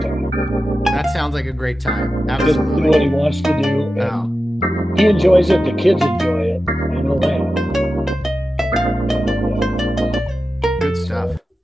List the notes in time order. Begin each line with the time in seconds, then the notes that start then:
Already playing: C2 G3 A#3 C#4 D#4 F4
0.32 G#3 A#3 C4 D4 G4
0.48 A#1
0.86 G#5
1.00 D2
1.04 F5
1.52 C2
1.87 G#3 A#3 C4 D4 F4
2.03 A#1
2.38 G#3 A#3 C4 D4 G4 C5
2.55 D2
2.93 D4 D5
3.07 F2
3.45 D#4 D#5
3.58 G#2
3.63 D4 D5
4.10 A#2
4.61 F2 G3 A3 C4 D#4 F4
4.98 D4 D5
5.13 D#2
5.50 D#4 D#5
5.64 G2
6.01 F4 F5
6.15 F2
6.20 D#4 D#5
6.67 D#2 G3 A#3 C#4 D#4 F4
7.18 F2
7.23 D#5
7.57 C5
7.70 C#2
7.75 C#5
8.07 C5
8.21 C2 D#5
8.59 E5
8.72 A#1 G#3 A#3 C4 D4 F4 F5
9.10 D#5
9.25 G#1 D5
9.62 C5
9.75 A#1 D5
9.97 D#5
10.14 D5
10.27 C2
10.31 C5
10.64 A#4
10.79 F2 A4
11.30 D#2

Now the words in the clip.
time. That sounds like a great time. Absolutely, do what he wants to do, and wow. He enjoys it. The kids enjoy it. I know that. Uh, and and good stuff.